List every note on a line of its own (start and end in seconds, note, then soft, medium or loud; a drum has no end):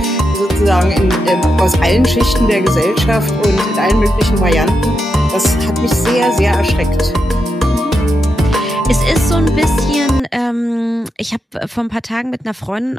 0.00 0.56 G2 medium
0.00 0.22 G3 medium
0.00 0.49 A#3 medium
0.00 1.12 A#3 medium
0.00 0.56 D4 medium
0.00 0.49 G4 medium
0.00 0.49 A5 medium
0.00 shaker medium
0.05 shaker medium
0.19 0.33 D2 loud
0.19 0.56 A4 medium
0.19 0.32 C6 medium
0.19 closed hi-hat medium
0.19 shaker soft
0.19 shaker medium
0.35 shaker medium
0.50 0.90 D#2 loud
0.50 1.80 D#3 medium
0.50 0.68 F3 loud
0.50 0.68 A#3 medium
0.50 0.68 D#4 medium
0.50 2.95 F4 medium
0.50 0.68 G4 loud
0.50 1.73 D#5 medium
0.50 1.73 G5 medium
0.50 kick medium
0.50 shaker medium
0.66 shaker medium
0.81 1.42 D#4 medium
0.81 closed hi-hat medium
0.81 shaker medium
0.96 1.10 A#1 medium
0.96 1.14 F3 medium
0.96 1.14 A#3 medium
0.96 1.14 D#4 medium
0.96 1.14 G4 medium
0.96 kick medium
0.96 high timbale medium
0.96 shaker medium
1.12 1.80 A#3 medium
1.12 clap loud
1.12 shaker medium
1.27 1.40 A#5 medium
1.27 shaker medium
1.43 1.70 D#2 loud
1.43 1.80 D#4 medium
1.43 closed hi-hat medium
1.43 high timbale medium
1.43 shaker medium
1.58 1.71 A#5 medium
1.58 cross-stick medium
1.58 shaker medium
1.74 2.14 F1 loud
1.74 3.04 F2 medium
1.74 2.16 F3 medium
1.74 2.17 C4 medium
1.74 2.17 D#4 medium
1.74 2.17 A#4 loud
1.74 2.96 D#5 medium
1.74 2.97 A#5 medium
1.74 kick loud
1.74 shaker medium
1.89 shaker soft
1.89 shaker medium
2.05 3.04 D#3 medium
2.05 cross-stick loud
2.05 closed hi-hat medium
2.05 shaker medium
2.20 2.47 F1 loud
2.20 2.38 F3 medium
2.20 2.38 C4 medium
2.20 2.38 D#4 medium
2.20 2.38 A#4 medium
2.20 2.33 C6 medium
2.20 kick loud
2.20 shaker medium
2.35 3.04 A#3 medium
2.35 cross-stick medium
2.35 shaker medium
2.51 shaker medium
2.66 2.80 C2 loud
2.66 3.04 D#4 medium
2.66 2.79 D6 medium
2.66 cross-stick loud
2.66 closed hi-hat medium
2.66 shaker soft
2.66 shaker medium
2.82 shaker medium
2.97 3.37 D2 loud
2.97 4.28 D3 medium
2.97 3.15 G3 loud
2.97 3.15 A3 medium
2.97 3.15 D4 medium
2.97 5.43 G4 medium
2.97 3.15 A4 loud
2.97 4.20 D5 medium
2.97 5.43 A5 medium
2.97 kick medium
2.97 shaker medium
3.13 shaker medium
3.28 3.44 G3 medium
3.28 closed hi-hat medium
3.28 shaker medium
3.44 3.57 A1 medium
3.44 3.61 G3 medium
3.44 3.89 A3 medium
3.44 3.61 A3 medium
3.44 3.62 D4 medium
3.44 3.62 A4 medium
3.44 kick medium
3.44 shaker medium
3.59 5.17 G3 medium
3.59 4.03 C6 medium
3.59 cross-stick loud
3.59 clap loud
3.59 shaker medium
3.74 shaker medium
3.90 4.17 F1 medium
3.90 4.27 A3 medium
3.90 closed hi-hat medium
3.90 shaker medium
4.06 shaker medium
4.21 4.61 G1 loud
4.21 5.51 G2 medium
4.21 4.64 G3 medium
4.21 5.44 A#3 medium
4.21 4.64 A#3 medium
4.21 4.64 D4 medium
4.21 4.64 A4 loud
4.21 kick loud
4.21 shaker medium
4.36 shaker soft
4.36 shaker medium
4.52 6.07 A#3 medium
4.52 cross-stick loud
4.52 closed hi-hat medium
4.52 shaker medium
4.68 4.94 G1 loud
4.68 4.85 G3 medium
4.68 4.85 A#3 medium
4.68 4.85 D4 medium
4.68 4.85 A4 medium
4.68 4.81 A#5 medium
4.68 kick loud
4.68 shaker medium
4.83 4.99 C4 medium
4.83 cross-stick medium
4.83 shaker medium
4.98 5.51 D4 medium
4.98 shaker medium
5.14 5.27 D2 medium
5.14 5.51 A4 medium
5.14 5.27 C6 medium
5.14 closed hi-hat medium
5.14 shaker soft
5.14 shaker medium
5.30 shaker medium
5.45 5.85 D#2 loud
5.45 6.75 D#3 medium
5.45 5.62 F3 medium
5.45 5.62 A#3 medium
5.45 5.62 D#4 medium
5.45 7.90 F4 medium
5.45 5.63 G4 loud
5.45 7.90 D#5 medium
5.45 6.67 G5 medium
5.45 kick medium
5.45 shaker medium
5.60 shaker medium
5.76 6.37 D#4 medium
5.76 closed hi-hat medium
5.76 shaker medium
5.91 6.05 A#1 medium
5.91 6.09 F3 medium
5.91 6.09 A#3 medium
5.91 6.09 D#4 medium
5.91 6.09 G4 medium
5.91 kick loud
5.91 high timbale medium
5.91 shaker medium
6.07 6.75 A#3 medium
6.07 cross-stick loud
6.07 clap loud
6.07 shaker medium
6.22 6.35 A#5 medium
6.22 shaker medium
6.38 6.64 D#2 loud
6.38 6.75 D#4 medium
6.38 closed hi-hat medium
6.38 high timbale medium
6.38 shaker medium
6.53 6.66 A#5 medium
6.53 cross-stick loud
6.53 shaker medium
6.68 7.09 F1 loud
6.68 7.99 F2 medium
6.68 7.11 F3 loud
6.68 7.11 C4 medium
6.68 7.11 D#4 medium
6.68 7.11 A#4 loud
6.68 7.91 A#5 medium
6.68 kick loud
6.68 shaker medium
6.84 shaker soft
6.84 shaker medium
7.00 7.99 D#3 medium
7.00 cross-stick loud
7.00 closed hi-hat medium
7.00 shaker medium
7.15 7.42 F1 medium
7.15 7.32 F3 medium
7.15 7.32 C4 medium
7.15 7.32 D#4 medium
7.15 7.33 A#4 medium
7.15 7.28 C6 medium
7.15 kick medium
7.15 shaker medium
7.30 7.99 A#3 medium
7.30 cross-stick loud
7.30 shaker medium
7.46 shaker medium
7.61 7.75 C2 loud
7.61 7.99 D#4 medium
7.61 7.74 D6 medium
7.61 cross-stick medium
7.61 closed hi-hat medium
7.61 shaker soft
7.61 shaker medium
7.77 shaker medium
7.92 8.32 D2 loud
7.92 9.22 D3 medium
7.92 8.10 G3 loud
7.92 8.10 A3 medium
7.92 8.10 D4 medium
7.92 10.20 G4 medium
7.92 8.10 A4 loud
7.92 9.15 D5 medium
7.92 10.20 A5 medium
7.92 kick medium
7.92 shaker medium
8.08 shaker medium
8.23 8.84 A3 medium
8.23 closed hi-hat medium
8.23 shaker medium
8.38 8.52 A1 medium
8.38 8.56 G3 medium
8.38 8.56 A3 medium
8.38 8.56 D4 medium
8.38 8.56 A4 medium
8.38 kick medium
8.38 shaker medium
8.54 10.12 G3 medium
8.54 8.98 C6 medium
8.54 cross-stick loud
8.54 clap loud
8.54 shaker medium
8.69 shaker medium
8.85 9.12 F1 medium
8.85 9.22 A3 medium
8.85 closed hi-hat medium
8.85 shaker medium
9.01 shaker medium
9.16 9.56 G1 loud
9.16 10.20 G2 medium
9.16 9.59 G3 medium
9.16 9.59 A#3 medium
9.16 10.20 A#3 medium
9.16 9.59 D4 medium
9.16 9.59 A4 loud
9.16 kick loud
9.16 shaker medium
9.31 shaker soft
9.31 shaker medium
9.47 10.20 A#3 medium
9.47 cross-stick loud
9.47 closed hi-hat medium
9.47 shaker medium
9.62 9.89 G1 loud
9.62 9.80 G3 medium
9.62 9.80 A#3 medium
9.62 9.80 D4 medium
9.62 9.80 A4 medium
9.62 9.75 A#5 medium
9.62 kick loud
9.62 shaker medium
9.78 9.94 C4 medium
9.78 cross-stick loud
9.78 shaker medium
9.93 10.20 D4 medium
9.93 shaker medium
10.09 10.20 D2 medium
10.09 10.20 A4 medium
10.09 10.20 C6 medium
10.09 closed hi-hat medium
10.09 shaker soft
10.09 shaker medium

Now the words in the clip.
sozusagen in, ähm, aus allen Schichten der Gesellschaft und in allen möglichen Varianten, das hat mich sehr, sehr erschreckt. Mhm. Es ist so ein bisschen, ähm, ich habe vor ein paar Tagen mit einer Freundin